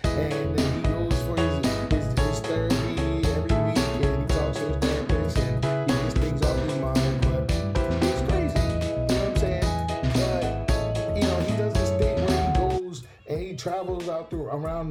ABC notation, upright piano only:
X:1
M:4/4
L:1/8
Q:1/4=113
K:E
V:1 name="Upright piano"
[EGBd] [EGBc] [EGBd] [EGBd] [EGBc] [EGBc] [EGBd] [EGBd] | [EGAc] [EGAc] [EGAc] [EGAc] [EGAc] [EGAe] [EGAc] [EGAc] | [EGBc] [EGBc] [EGBc] [EGBc] [EGBd] [EGBe] [EGBc] [EGBe] | [E=GB=c] [EGBc] [EGBc] [EGBc] [EGB=d] [EGBcb] [EGBc=g] [EGBd] |
[EGBd] [EGBe] [EGBd] [EGBe] [EGBd] [EGBd] [EGBd] [EGBf] | [EGAc] [EGAc] [EGAc] [EGAd] [EGAc] [EGAe] [EGAc] [EGAc] |]
V:2 name="Upright piano" clef=bass
E,3 z4 z | A,,3 z4 z | C,3 z4 z | =C,3 z4 z |
E,3 z4 z | A,,3 z4 z |]